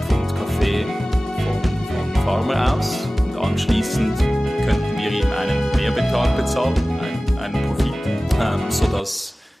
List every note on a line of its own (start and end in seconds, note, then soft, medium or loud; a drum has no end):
0.00 0.12 E3 medium
0.00 0.13 B3 medium
0.00 0.12 C#4 medium
0.00 0.10 E4 medium
0.00 0.12 G#4 medium
0.00 0.10 E5 loud
0.09 0.37 F#1 loud
0.09 2.10 F#3 medium
0.09 2.11 A#3 medium
0.09 2.11 E4 medium
0.09 3.60 F#4 medium
0.09 0.26 G#4 medium
0.09 2.12 G#4 medium
0.09 0.23 A#4 medium
0.09 0.22 E5 medium
0.09 3.60 F#5 loud
0.09 kick loud
0.09 closed hi-hat medium
0.09 muted conga soft
0.09 low conga medium
0.23 muted clean electric guitar stroke soft
0.23 closed hi-hat soft
0.35 0.48 G#4 medium
0.35 0.48 A#4 medium
0.35 0.47 E5 medium
0.35 closed hi-hat medium
0.49 0.58 E1 medium
0.49 0.60 G#4 medium
0.49 0.60 A#4 medium
0.49 0.60 E5 medium
0.49 closed hi-hat soft
0.61 0.79 E1 medium
0.61 muted clean electric guitar stroke soft
0.61 kick medium
0.61 snare loud
0.61 clap medium
0.61 muted conga soft
0.74 0.86 G#4 medium
0.74 0.87 A#4 medium
0.74 0.89 E5 medium
0.74 closed hi-hat soft
0.74 muted conga soft
0.87 1.00 G#4 medium
0.87 0.99 A#4 medium
0.87 0.99 F#5 medium
0.87 open hi-hat medium
0.87 high conga medium
1.00 muted clean electric guitar stroke soft
1.00 closed hi-hat soft
1.00 low conga medium
1.12 muted clean electric guitar stroke soft
1.12 kick loud
1.12 closed hi-hat medium
1.12 high conga medium
1.26 muted clean electric guitar stroke soft
1.26 closed hi-hat soft
1.26 muted conga soft
1.38 1.56 G#1 loud
1.38 1.54 G#4 loud
1.38 1.50 A#4 medium
1.38 1.49 E5 loud
1.38 closed hi-hat medium
1.50 muted clean electric guitar stroke soft
1.50 closed hi-hat soft
1.63 1.82 G#1 medium
1.63 muted clean electric guitar stroke soft
1.63 kick loud
1.63 snare loud
1.63 clap medium
1.63 muted conga soft
1.63 high conga medium
1.76 muted clean electric guitar stroke soft
1.76 closed hi-hat soft
1.76 muted conga soft
1.76 high conga medium
1.89 2.07 E1 loud
1.89 2.09 G#4 medium
1.89 2.02 A#4 medium
1.89 2.00 E5 medium
1.89 open hi-hat medium
1.89 high conga medium
1.89 low conga medium
2.02 muted clean electric guitar stroke soft
2.02 closed hi-hat soft
2.14 2.42 F#1 loud
2.14 4.16 F#3 medium
2.14 4.16 A#3 medium
2.14 4.17 E4 medium
2.14 2.30 G#4 medium
2.14 4.17 G#4 medium
2.14 2.27 A#4 medium
2.14 2.26 E5 medium
2.14 kick loud
2.14 closed hi-hat medium
2.14 muted conga soft
2.14 low conga medium
2.27 muted clean electric guitar stroke medium
2.27 closed hi-hat soft
2.27 muted conga soft
2.40 muted clean electric guitar stroke soft
2.40 closed hi-hat medium
2.54 2.63 G#1 loud
2.54 2.66 G#4 medium
2.54 2.66 A#4 medium
2.54 2.66 E5 medium
2.54 closed hi-hat soft
2.66 2.84 G#1 medium
2.66 muted clean electric guitar stroke soft
2.66 kick medium
2.66 snare medium
2.66 clap medium
2.66 muted conga soft
2.79 2.90 G#4 medium
2.79 2.91 A#4 medium
2.79 2.92 F#5 medium
2.79 closed hi-hat soft
2.79 muted conga soft
2.91 3.08 G#4 medium
2.91 3.04 A#4 medium
2.91 3.03 E5 loud
2.91 closed hi-hat medium
2.91 high conga medium
3.04 muted clean electric guitar stroke soft
3.04 closed hi-hat medium
3.04 low conga medium
3.17 muted clean electric guitar stroke soft
3.17 kick loud
3.17 closed hi-hat medium
3.17 high conga medium
3.29 muted clean electric guitar stroke medium
3.29 closed hi-hat soft
3.29 muted conga soft
3.42 3.61 F#1 loud
3.42 3.59 G#4 medium
3.42 3.56 A#4 medium
3.42 3.55 E5 loud
3.42 closed hi-hat medium
3.56 muted clean electric guitar stroke soft
3.56 closed hi-hat soft
3.68 3.78 F#2 loud
3.68 3.78 A#3 medium
3.68 4.21 F#4 medium
3.68 3.77 A#4 medium
3.68 muted clean electric guitar stroke soft
3.68 kick medium
3.68 snare medium
3.68 clap medium
3.68 muted conga soft
3.68 high conga medium
3.78 3.86 B3 medium
3.78 3.94 A#4 medium
3.78 3.86 B4 medium
3.78 3.95 E5 medium
3.78 closed hi-hat soft
3.78 high conga medium
3.83 3.95 C#4 medium
3.83 3.93 G#4 medium
3.83 3.95 C#5 medium
3.93 4.04 C#2 medium
3.93 4.03 D#4 medium
3.93 4.07 G#4 medium
3.93 4.07 A#4 medium
3.93 4.03 D#5 medium
3.93 4.05 E5 medium
3.93 open hi-hat medium
3.93 high conga medium
3.93 low conga medium
4.02 4.11 E4 medium
4.02 4.11 E5 medium
4.07 4.17 B1 medium
4.07 muted clean electric guitar stroke soft
4.07 closed hi-hat soft
4.12 4.20 F#4 medium
4.12 4.20 F#5 medium
4.18 4.47 C#2 medium
4.18 6.20 E3 medium
4.18 6.21 B3 medium
4.18 6.21 C#4 medium
4.18 4.36 G#4 medium
4.18 4.69 G#4 loud
4.18 7.70 G#4 medium
4.18 6.22 G#4 medium
4.18 4.32 B4 medium
4.18 4.31 E5 medium
4.18 7.70 G#5 loud
4.18 kick loud
4.18 closed hi-hat medium
4.18 muted conga soft
4.18 low conga medium
4.32 muted clean electric guitar stroke soft
4.32 closed hi-hat soft
4.32 muted conga soft
4.44 4.58 G#4 medium
4.44 4.58 B4 medium
4.44 4.57 E5 medium
4.44 closed hi-hat medium
4.58 4.71 B1 medium
4.58 4.70 G#4 soft
4.58 4.70 B4 medium
4.58 4.71 E5 medium
4.58 closed hi-hat soft
4.69 4.89 G#1 medium
4.69 5.18 G#4 medium
4.69 muted clean electric guitar stroke soft
4.69 kick medium
4.69 snare loud
4.69 muted conga soft
4.73 clap medium
4.83 4.94 G#4 medium
4.83 4.95 B4 medium
4.83 4.97 E5 medium
4.83 closed hi-hat soft
4.95 5.09 G#4 medium
4.95 5.09 B4 medium
4.95 5.09 F#5 medium
4.95 open hi-hat medium
4.95 high conga medium
5.09 muted clean electric guitar stroke medium
5.09 closed hi-hat soft
5.09 low conga medium
5.20 5.94 B4 loud
5.20 muted clean electric guitar stroke soft
5.20 kick loud
5.20 closed hi-hat medium
5.20 muted conga soft
5.20 high conga medium
5.34 muted clean electric guitar stroke medium
5.34 closed hi-hat soft
5.34 muted conga soft
5.47 5.66 C#2 medium
5.47 5.64 G#4 medium
5.47 5.60 B4 medium
5.47 5.58 E5 medium
5.47 closed hi-hat medium
5.59 muted clean electric guitar stroke soft
5.59 closed hi-hat soft
5.72 5.92 C#2 medium
5.72 muted clean electric guitar stroke soft
5.72 kick loud
5.72 snare loud
5.72 clap medium
5.72 high conga medium
5.85 muted clean electric guitar stroke soft
5.85 closed hi-hat soft
5.85 muted conga soft
5.85 high conga medium
5.96 6.25 B1 medium
5.96 6.14 G#4 medium
5.96 6.10 B4 medium
5.96 6.72 E5 loud
5.96 6.09 E5 medium
5.96 high conga medium
5.96 low conga medium
6.01 open hi-hat medium
6.10 muted clean electric guitar stroke soft
6.10 closed hi-hat soft
6.22 6.52 C#2 loud
6.22 7.51 E3 medium
6.22 7.51 B3 medium
6.22 6.40 G#4 medium
6.22 6.37 B4 medium
6.22 6.36 E5 medium
6.22 kick loud
6.22 closed hi-hat medium
6.22 muted conga soft
6.22 low conga medium
6.26 7.52 C#4 medium
6.26 7.52 G#4 medium
6.37 muted clean electric guitar stroke soft
6.37 closed hi-hat soft
6.37 muted conga soft
6.50 muted clean electric guitar stroke soft
6.50 closed hi-hat medium
6.63 6.73 E2 medium
6.63 6.75 G#4 medium
6.63 6.76 B4 medium
6.63 6.76 E5 medium
6.63 closed hi-hat soft
6.76 6.94 E2 medium
6.76 muted clean electric guitar stroke soft
6.76 kick loud
6.76 snare loud
6.76 clap medium
6.76 muted conga soft
6.89 7.01 G#4 soft
6.89 7.02 B4 medium
6.89 7.02 F#5 medium
6.89 closed hi-hat soft
6.89 muted conga soft
7.01 7.18 G#4 medium
7.01 7.16 B4 loud
7.01 7.14 E5 loud
7.01 open hi-hat medium
7.01 high conga medium
7.14 muted clean electric guitar stroke soft
7.14 closed hi-hat soft
7.14 low conga medium
7.27 muted clean electric guitar stroke soft
7.27 kick loud
7.27 closed hi-hat medium
7.27 muted conga soft
7.27 high conga medium
7.42 muted clean electric guitar stroke soft
7.42 closed hi-hat soft
7.53 7.72 C#2 medium
7.53 8.30 E3 medium
7.53 8.30 B3 soft
7.53 8.31 C#4 medium
7.53 7.70 G#4 medium
7.53 8.31 G#4 medium
7.53 7.67 B4 medium
7.53 7.66 E5 medium
7.53 closed hi-hat medium
7.67 muted clean electric guitar stroke soft
7.67 closed hi-hat soft
7.78 7.89 C#3 loud
7.78 7.88 G#3 medium
7.78 7.88 G#4 medium
7.78 muted clean electric guitar stroke soft
7.78 kick loud
7.78 snare loud
7.78 clap medium
7.78 muted conga soft
7.78 high conga medium
7.89 7.97 A#3 medium
7.89 7.98 A#4 medium
7.89 8.06 E5 medium
7.89 closed hi-hat soft
7.89 high conga soft
7.93 8.05 B3 medium
7.93 8.04 G#4 medium
7.93 8.05 B4 medium
8.05 8.15 G#2 medium
8.05 8.13 C#4 medium
8.05 8.18 G#4 medium
8.05 8.18 B4 medium
8.05 8.14 C#5 medium
8.05 8.18 E5 medium
8.05 open hi-hat medium
8.05 high conga medium
8.05 low conga medium
8.13 8.22 D#4 medium
8.13 8.22 D#5 medium
8.18 8.28 E1 medium
8.18 8.30 E4 medium
8.18 muted clean electric guitar stroke soft
8.18 closed hi-hat medium
8.22 8.31 E5 medium
8.30 8.58 F#1 loud
8.30 9.00 F#3 medium
8.30 9.00 A#3 medium
8.30 9.00 E4 medium
8.30 9.00 F#4 medium
8.30 8.38 G4 medium
8.30 8.52 G#4 medium
8.30 8.44 A#4 medium
8.30 9.00 F#5 loud
8.30 kick loud
8.30 closed hi-hat medium
8.30 muted conga soft
8.30 low conga medium
8.34 8.44 E5 medium
8.39 9.00 G#4 medium
8.44 muted clean electric guitar stroke medium
8.44 closed hi-hat medium
8.44 muted conga soft
8.58 8.70 G#4 medium
8.58 8.70 A#4 medium
8.58 8.69 E5 medium
8.58 closed hi-hat medium
8.69 8.79 E1 medium
8.69 8.82 G#4 medium
8.69 8.83 A#4 medium
8.69 8.82 E5 medium
8.69 closed hi-hat soft
8.82 9.00 E1 medium
8.82 muted clean electric guitar stroke soft
8.82 kick loud
8.82 snare loud
8.82 clap medium
8.95 9.00 E5 medium
8.95 closed hi-hat soft
8.95 muted conga soft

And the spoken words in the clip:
Pfund Kaffee von, von Farmer aus und anschließend könnten wir ihm einen Mehrbetrag bezahlen, einen, einen Profit, ähm, so dass